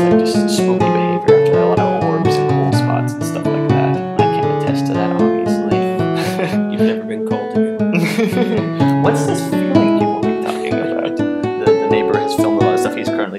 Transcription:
Already playing: F3 F4
0.11 A3
0.34 G#3
0.58 F#3 F#4
0.80 F3 G#4
1.28 C#3 A4
1.53 F3
1.77 F#3 G#4
2.01 E3
2.25 D3 F#4
2.49 C#3
2.72 B2 D4
3.21 E3
3.45 D3 E4
3.69 C#3 F#4
3.94 F#3
4.19 E3 G#4
4.43 D3
4.67 C#3 C#4
4.94 F3
5.19 A3 F4
5.46 G#3
5.71 F#3 F#4
5.99 E3
6.26 F#3
6.52 G#3
6.79 A3
7.31 B3
7.55 A3
7.79 G#3
8.32 F#3
8.57 E3
8.80 C#3 C#4
9.04 D3
9.28 E3
9.52 F#3 D4
9.75 G#3 E4
10.00 G#4
10.23 A3 F#4
10.71 B3 E4
11.19 D4
11.43 F#4
11.66 C#4 A4
11.91 F#4
12.14 G#4
12.38 E4
12.60 B3 F#4
12.85 D4
13.07 E4

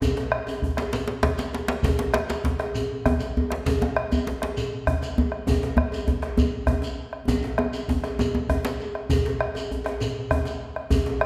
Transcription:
0.02 bombo low, cowbell, djembe slap, djembe tone, djembe bass, shekere
0.17 cowbell, djembe slap
0.32 bombo rim
0.47 cowbell, djembe tone, shekere
0.62 bombo rim, bombo low, djembe bass
0.77 bombo rim, cowbell, djembe slap, shekere
0.93 bombo rim, cowbell, djembe slap, djembe tone, shekere
1.08 djembe slap
1.23 bombo rim, bombo low, cowbell, djembe slap, djembe bass
1.38 djembe slap, djembe tone, shekere
1.53 cowbell, djembe slap, shekere
1.68 bombo rim, djembe slap
1.83 bombo low, cowbell, djembe slap, djembe tone, djembe bass, shekere
1.99 cowbell, djembe slap
2.14 bombo rim, djembe slap
2.29 cowbell, djembe slap, djembe tone, shekere
2.44 bombo low, djembe slap, djembe bass
2.59 bombo rim, cowbell, djembe slap
2.75 cowbell, djembe tone, shekere
3.06 bombo rim, bombo low, cowbell, djembe tone, djembe bass
3.19 djembe slap, djembe tone, shekere
3.37 cowbell, djembe bass
3.50 bombo rim, djembe slap
3.66 bombo low, cowbell, djembe slap, djembe tone, djembe bass, shekere
3.82 cowbell, djembe slap, djembe tone
3.96 bombo rim
4.12 cowbell, djembe tone, djembe bass, shekere
4.27 djembe slap, djembe bass
4.42 bombo rim, cowbell, djembe slap
4.57 cowbell, djembe tone, shekere
4.87 bombo rim, bombo low, djembe bass
5.02 djembe slap, djembe tone, shekere
5.18 cowbell, djembe bass
5.32 bombo rim
5.47 bombo low, cowbell, djembe tone, djembe bass, shekere
5.63 cowbell, djembe slap
5.77 bombo rim, djembe bass
5.92 cowbell, djembe tone, shekere
6.07 bombo low, djembe slap, djembe tone, djembe bass
6.22 bombo rim, cowbell, djembe slap
6.37 cowbell, djembe tone, djembe bass, shekere
6.67 bombo rim, bombo low, cowbell, djembe tone, djembe bass
6.82 djembe slap, djembe tone, shekere
7.13 bombo rim
7.28 bombo rim, bombo low, cowbell, djembe slap, djembe tone, djembe bass, shekere
7.43 cowbell, djembe slap
7.58 bombo rim, djembe slap, djembe tone
7.73 cowbell, djembe slap, djembe tone, shekere
7.88 bombo low, djembe tone, djembe bass, shekere
8.04 bombo rim, cowbell, djembe slap, shekere
8.19 cowbell, djembe tone, shekere
8.35 djembe tone
8.49 bombo rim, bombo low, cowbell, djembe bass
8.65 djembe slap, djembe tone, shekere
8.80 cowbell, shekere
8.95 bombo rim
9.10 bombo low, cowbell, djembe tone, djembe bass, shekere
9.25 cowbell, djembe slap
9.41 bombo rim
9.55 cowbell, djembe tone, shekere
9.71 djembe slap, djembe bass
9.84 bombo rim, cowbell, djembe slap
10.00 cowbell, djembe tone, shekere
10.31 bombo rim, bombo low, cowbell, djembe bass
10.45 djembe slap, djembe tone, shekere
10.76 bombo rim
10.90 bombo low, cowbell, djembe tone, djembe bass, shekere
11.06 cowbell, djembe slap
11.21 bombo rim

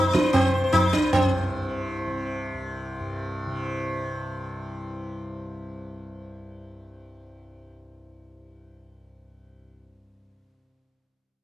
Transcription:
Already playing: C2 G2 D#4
0.00 C3
0.05 C5
0.13 D4, tabla ke
0.25 C5
0.33 C4, tabla na, tabla ge
0.43 C5
0.49 C3
0.54 C5
0.64 C5
0.73 D#4, tabla tin, tabla ge
0.83 C5
0.93 C2 D4, tabla ke
1.04 C5
1.13 G2 C#4, tabla na, tabla ge
1.30 C4
1.60 C3
2.06 C3
2.52 C2
3.00 G2
3.47 C3

